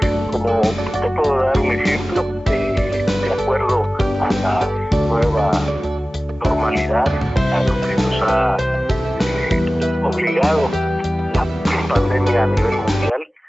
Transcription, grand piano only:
0.00 0.97 A4 medium
0.94 1.22 F#4 medium
1.24 2.12 F#4 medium
2.46 2.78 E5 loud
2.77 3.09 D5 medium
3.08 3.39 B4 medium
3.38 3.96 A4 medium
3.99 4.22 G4 medium
4.23 4.30 A4 medium
4.30 4.62 G4 medium
4.60 6.71 A4 medium
7.36 7.68 C5 loud
7.67 7.99 B4 loud
7.97 8.26 A4 medium
8.28 8.60 B4 medium
8.59 8.87 C5 loud
8.89 9.21 A4 medium
9.20 9.80 B4 medium
9.81 10.39 B4 medium
10.73 11.30 G4 loud
12.26 12.58 B4 loud
12.57 12.78 A4 medium
12.80 12.87 A4 medium
12.87 13.11 G4 medium

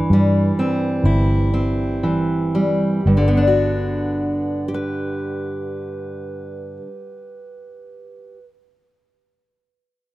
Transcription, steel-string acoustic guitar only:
0.00 3.00 G2 medium
0.00 2.02 E3 medium
0.13 2.54 G3 soft
0.59 1.52 C4 soft
1.05 3.06 E4 soft
1.54 3.00 C4 soft
2.03 3.00 E3 soft
2.55 3.27 G3 soft
3.07 6.77 G2 soft
3.17 6.87 D3 soft
3.28 4.68 B3 soft
3.37 4.74 D4 soft
3.47 7.17 F#4 soft
4.68 8.38 G4 soft
4.74 8.44 B4 soft

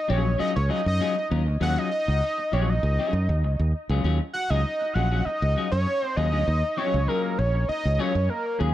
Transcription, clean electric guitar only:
0.08 0.30 F#3 medium
0.08 0.24 C#4 medium
0.08 0.23 F4 medium
0.08 0.23 G#4 medium
0.24 muted clean electric guitar stroke soft
0.38 0.53 F#3 medium
0.38 0.53 C#4 medium
0.38 0.54 F4 medium
0.38 0.54 G#4 medium
0.55 muted clean electric guitar stroke soft
0.69 0.80 F#3 medium
0.69 0.81 C#4 medium
0.69 0.81 F4 medium
0.69 0.81 G#4 medium
0.86 muted clean electric guitar stroke medium
1.00 1.14 F#3 medium
1.00 1.15 C#4 loud
1.00 1.15 F4 medium
1.00 1.14 G#4 loud
1.16 muted clean electric guitar stroke medium
1.30 1.42 F#3 medium
1.30 1.42 C#4 medium
1.30 1.42 F4 medium
1.30 1.42 A#4 medium
1.46 muted clean electric guitar stroke soft
1.60 1.89 F#3 medium
1.60 1.89 C#4 loud
1.60 1.90 F4 loud
1.60 1.90 G#4 loud
2.08 muted clean electric guitar stroke soft
2.22 muted clean electric guitar stroke soft
2.38 muted clean electric guitar stroke soft
2.52 2.73 F#3 medium
2.52 2.68 C#4 medium
2.52 2.67 F4 medium
2.52 2.67 G#4 medium
2.68 muted clean electric guitar stroke medium
2.82 muted clean electric guitar stroke soft
2.99 3.12 F#3 medium
2.99 3.13 C#4 medium
2.99 3.13 F4 medium
2.99 3.13 G#4 medium
3.13 muted clean electric guitar stroke soft
3.29 muted clean electric guitar stroke medium
3.44 muted clean electric guitar stroke soft
3.60 muted clean electric guitar stroke soft
3.90 4.03 F#3 medium
3.90 4.03 C#4 medium
3.90 4.03 F4 medium
3.90 4.02 G#4 medium
4.04 4.18 F#3 medium
4.04 4.18 C#4 medium
4.04 4.19 F4 medium
4.04 4.19 G#4 medium
4.20 muted clean electric guitar stroke soft
4.35 muted clean electric guitar stroke soft
4.50 4.61 F#3 medium
4.50 4.61 C#4 medium
4.50 4.60 F4 medium
4.50 4.60 G#4 medium
4.65 muted clean electric guitar stroke soft
4.81 muted clean electric guitar stroke soft
4.95 5.06 F#3 medium
4.95 5.06 C#4 medium
4.95 5.06 F4 medium
4.95 5.07 G#4 medium
5.11 5.22 F#3 medium
5.11 5.21 C#4 medium
5.11 5.21 F4 medium
5.11 5.21 G#4 medium
5.26 muted clean electric guitar stroke soft
5.56 5.67 F#3 medium
5.56 5.67 C#4 medium
5.56 5.67 F4 medium
5.56 5.68 G#4 medium
5.72 muted clean electric guitar stroke soft
5.86 muted clean electric guitar stroke soft
6.02 muted clean electric guitar stroke soft
6.17 6.28 F#3 medium
6.17 6.28 C#4 medium
6.17 6.28 F4 medium
6.17 6.28 G#4 medium
6.32 6.43 F#3 medium
6.32 6.42 C#4 medium
6.32 6.42 F4 medium
6.32 6.42 G#4 medium
6.77 6.98 F#3 medium
6.77 6.98 C#4 medium
6.77 6.98 F4 medium
6.77 6.98 G#4 medium
7.08 7.36 F#3 medium
7.08 7.36 C#4 medium
7.08 7.36 F4 medium
7.08 7.36 G#4 medium
7.39 muted clean electric guitar stroke soft
7.55 muted clean electric guitar stroke soft
7.69 muted clean electric guitar stroke soft
7.85 muted clean electric guitar stroke soft
7.99 8.13 F#3 loud
7.99 8.13 C#4 loud
7.99 8.13 F4 loud
7.99 8.13 G#4 loud
8.15 muted clean electric guitar stroke medium
8.28 muted clean electric guitar stroke soft
8.58 8.70 F#3 medium
8.58 8.70 C#4 medium
8.58 8.70 F4 medium
8.58 8.70 G#4 medium

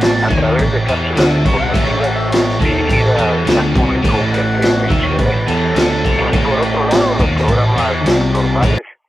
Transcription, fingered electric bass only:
0.00 0.27 A1 medium
0.31 0.57 D#2 medium
0.59 0.86 A1 medium
0.88 1.15 E2 medium
1.17 1.44 D2 medium
1.45 1.72 C2 medium
1.75 2.57 A1 medium
2.61 2.87 D#2 medium
2.90 3.16 A1 medium
3.17 3.44 E2 medium
3.47 3.73 D2 loud
3.75 4.02 C2 medium
4.04 4.86 A1 medium
4.90 5.17 D#2 medium
5.19 5.46 A1 medium
5.47 5.74 E2 medium
5.75 6.02 D2 medium
6.05 6.32 C2 medium
6.34 7.16 A1 medium
7.19 7.46 D#2 loud
7.48 7.75 A1 medium
7.76 8.03 E2 medium
8.04 8.58 C2 medium
8.63 8.78 A1 medium

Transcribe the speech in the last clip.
a través de cápsulas informativas dirigidas al público que te mencioné. Y por otro lado, los programas normales